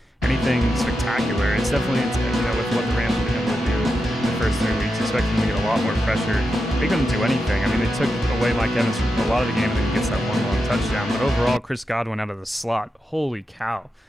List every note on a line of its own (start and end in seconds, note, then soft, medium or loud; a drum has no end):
0.22 0.35 E1 medium
0.22 0.42 E2 loud
0.22 0.43 B2 loud
0.22 0.43 E3 loud
0.22 kick loud
0.22 crash medium
0.42 0.55 E1 medium
0.42 0.60 E2 medium
0.42 0.61 B2 medium
0.42 0.61 E3 medium
0.42 snare loud
0.61 0.85 C#2 medium
0.61 0.81 E2 loud
0.61 0.82 B2 loud
0.61 0.81 E3 loud
0.61 kick loud
0.61 crash medium
0.80 0.97 E2 medium
0.80 0.98 B2 medium
0.80 0.98 E3 medium
0.80 snare loud
0.90 kick medium
0.99 1.11 E1 loud
0.99 1.18 E2 loud
0.99 1.17 B2 loud
0.99 1.18 E3 loud
0.99 kick loud
0.99 crash medium
1.18 1.31 E1 medium
1.18 1.37 E2 medium
1.18 1.37 B2 medium
1.18 1.38 E3 loud
1.18 snare loud
1.38 1.50 A#1 medium
1.38 1.56 E2 medium
1.38 1.56 B2 medium
1.38 1.56 E3 loud
1.38 kick loud
1.38 crash medium
1.55 1.68 B1 loud
1.55 1.75 B2 loud
1.55 1.75 F#3 loud
1.55 1.76 B3 loud
1.55 snare loud
1.67 kick medium
1.75 1.88 B1 medium
1.75 1.94 B2 loud
1.75 1.94 F#3 loud
1.75 1.95 B3 loud
1.75 kick medium
1.75 crash medium
1.94 2.06 B1 medium
1.94 2.13 B2 medium
1.94 2.14 F#3 medium
1.94 2.15 B3 loud
1.94 snare loud
2.14 2.26 B1 loud
2.14 2.33 B2 loud
2.14 2.32 F#3 loud
2.14 2.34 B3 loud
2.14 kick loud
2.14 crash medium
2.32 2.44 B1 medium
2.32 2.51 B2 medium
2.32 2.52 F#3 medium
2.32 2.51 B3 loud
2.32 snare loud
2.43 kick medium
2.52 2.64 B1 loud
2.52 2.71 B2 medium
2.52 2.71 F#3 loud
2.52 2.71 B3 loud
2.52 kick loud
2.52 crash medium
2.71 2.83 A2 loud
2.71 2.90 B2 medium
2.71 2.91 F#3 medium
2.71 2.92 B3 loud
2.71 snare loud
2.91 3.03 B1 medium
2.91 3.10 B2 loud
2.91 3.10 F#3 loud
2.91 3.11 B3 loud
2.91 kick loud
2.91 crash medium
3.09 3.22 B1 loud
3.09 3.28 B2 medium
3.09 3.28 F#3 loud
3.09 3.29 B3 loud
3.09 snare loud
3.19 kick medium
3.29 3.41 E1 loud
3.29 3.47 E2 loud
3.29 3.48 B2 loud
3.29 3.50 E3 loud
3.29 kick loud
3.29 crash medium
3.47 3.59 E1 medium
3.47 3.67 E2 medium
3.47 3.67 B2 medium
3.47 3.69 E3 medium
3.47 snare medium
3.66 3.90 C#2 loud
3.66 3.86 E2 loud
3.66 3.86 B2 loud
3.66 3.87 E3 loud
3.66 kick loud
3.66 crash medium
3.85 4.05 E2 medium
3.85 4.05 B2 medium
3.85 4.06 E3 medium
3.85 snare loud
3.95 kick loud
4.04 4.16 E1 loud
4.04 4.23 E2 loud
4.04 4.24 B2 loud
4.04 4.25 E3 loud
4.04 kick loud
4.04 crash medium
4.23 4.35 E1 medium
4.23 4.42 E2 medium
4.23 4.43 B2 loud
4.23 4.44 E3 loud
4.23 snare loud
4.42 4.54 G#1 medium
4.42 4.61 E2 medium
4.42 4.61 B2 loud
4.42 4.63 E3 loud
4.42 kick loud
4.42 crash medium
4.60 4.73 A1 loud
4.60 4.80 A2 loud
4.60 4.81 E3 loud
4.60 snare loud
4.64 4.81 A3 loud
4.71 kick medium
4.80 4.93 A1 medium
4.80 4.98 A2 loud
4.80 5.00 E3 medium
4.80 5.00 A3 loud
4.80 kick medium
4.80 crash medium
5.00 5.12 A1 medium
5.00 5.17 A2 medium
5.00 5.18 E3 medium
5.00 5.18 A3 medium
5.00 snare medium
5.18 5.30 A1 medium
5.18 5.37 A2 loud
5.18 5.37 E3 loud
5.18 5.38 A3 loud
5.18 kick loud
5.18 crash medium
5.37 5.50 A1 medium
5.37 5.55 A2 medium
5.37 5.57 E3 medium
5.37 5.56 A3 medium
5.37 snare loud
5.47 kick medium
5.57 5.69 A1 medium
5.57 5.75 A2 loud
5.57 5.76 E3 loud
5.57 5.76 A3 loud
5.57 kick loud
5.57 crash medium
5.76 5.88 F#2 medium
5.76 5.94 A2 medium
5.76 5.94 E3 medium
5.76 5.95 A3 medium
5.76 snare loud
5.95 6.07 A1 medium
5.95 6.13 A2 medium
5.95 6.13 E3 medium
5.95 6.14 A3 loud
5.95 kick loud
5.95 snare medium
6.13 6.25 A1 medium
6.13 6.32 A2 medium
6.13 6.32 E3 medium
6.13 6.33 A3 loud
6.13 snare medium
6.33 6.45 E1 loud
6.33 6.50 E2 loud
6.33 6.51 B2 loud
6.33 6.51 E3 loud
6.33 kick loud
6.33 crash medium
6.50 6.63 E1 medium
6.50 6.69 E2 medium
6.50 6.70 B2 medium
6.50 6.70 E3 medium
6.50 snare loud
6.70 6.95 C#2 loud
6.70 6.89 E2 loud
6.70 6.89 B2 loud
6.70 6.90 E3 loud
6.70 kick loud
6.70 crash medium
6.90 7.08 E2 medium
6.90 7.08 B2 medium
6.90 7.08 E3 medium
6.90 snare loud
7.00 kick medium
7.09 7.21 E1 loud
7.09 7.27 E2 loud
7.09 7.27 B2 loud
7.09 7.27 E3 loud
7.09 kick loud
7.09 crash medium
7.28 7.40 E1 medium
7.28 7.46 E2 medium
7.28 7.46 B2 medium
7.28 7.46 E3 loud
7.28 snare loud
7.47 7.59 E1 medium
7.47 7.65 E2 medium
7.47 7.64 B2 medium
7.47 7.65 E3 loud
7.47 kick loud
7.47 crash medium
7.65 7.77 B1 loud
7.65 7.84 B2 loud
7.65 7.84 F#3 loud
7.65 7.85 B3 loud
7.65 snare loud
7.76 kick medium
7.85 7.97 B1 medium
7.85 8.02 B2 medium
7.85 8.02 F#3 loud
7.85 8.05 B3 loud
7.85 kick loud
7.85 crash medium
8.03 8.16 B1 medium
8.03 8.22 B2 medium
8.03 8.23 F#3 medium
8.03 8.24 B3 medium
8.03 snare loud
8.22 8.34 B1 loud
8.22 8.42 B2 medium
8.22 8.42 F#3 loud
8.22 8.43 B3 loud
8.22 kick loud
8.22 crash medium
8.41 8.54 B1 loud
8.41 8.60 B2 medium
8.41 8.61 F#3 medium
8.41 8.61 B3 medium
8.41 snare loud
8.51 kick medium
8.60 8.73 B1 loud
8.60 8.79 B2 medium
8.60 8.79 F#3 loud
8.60 8.80 B3 loud
8.60 kick loud
8.60 crash medium
8.79 8.92 A2 medium
8.79 8.98 B2 medium
8.79 8.98 F#3 medium
8.79 8.98 B3 medium
8.79 snare loud
8.99 9.11 B1 medium
8.99 9.17 B2 loud
8.99 9.17 F#3 medium
8.99 9.18 B3 loud
8.99 kick loud
8.99 crash medium
9.18 9.30 D#2 loud
9.18 9.36 B2 medium
9.18 9.36 F#3 medium
9.18 9.37 B3 loud
9.18 snare loud
9.28 kick loud
9.37 9.50 E1 loud
9.37 9.56 E2 loud
9.37 9.56 B2 loud
9.37 9.58 E3 loud
9.37 kick loud
9.37 crash medium
9.55 9.68 E1 medium
9.55 9.75 E2 medium
9.55 9.75 B2 medium
9.55 9.77 E3 medium
9.55 snare loud
9.75 9.99 C#2 loud
9.75 9.94 E2 loud
9.75 9.94 B2 loud
9.75 9.95 E3 loud
9.75 kick loud
9.75 crash medium
9.95 10.11 E2 medium
9.95 10.12 B2 medium
9.95 10.13 E3 medium
9.95 snare loud
10.04 kick medium
10.13 10.26 E1 loud
10.13 10.30 E2 loud
10.13 10.31 B2 loud
10.13 10.32 E3 loud
10.13 kick loud
10.13 crash medium
10.32 10.45 E1 loud
10.32 10.50 E2 medium
10.32 10.50 B2 loud
10.32 10.52 E3 loud
10.32 snare loud
10.51 10.64 E1 medium
10.51 10.69 E2 loud
10.51 10.69 B2 loud
10.51 10.70 E3 loud
10.51 kick loud
10.51 crash medium
10.70 10.82 A1 loud
10.70 10.89 A2 loud
10.70 10.89 E3 loud
10.70 10.90 A3 loud
10.70 snare loud
10.80 kick loud
10.87 11.01 A1 loud
10.87 11.08 A2 medium
10.87 11.09 E3 loud
10.87 11.08 A3 loud
10.87 kick medium
10.87 crash medium
10.91 11.10 A3 loud
11.08 11.20 A1 medium
11.08 11.26 A2 medium
11.08 11.26 E3 medium
11.08 11.27 A3 medium
11.08 snare loud
11.27 11.40 A1 loud
11.27 11.45 A2 loud
11.27 11.45 E3 loud
11.27 11.46 A3 loud
11.27 kick loud
11.27 crash medium
11.46 11.57 A1 medium
11.46 11.57 A2 medium
11.46 11.57 E3 medium
11.46 11.57 A3 loud
11.46 snare loud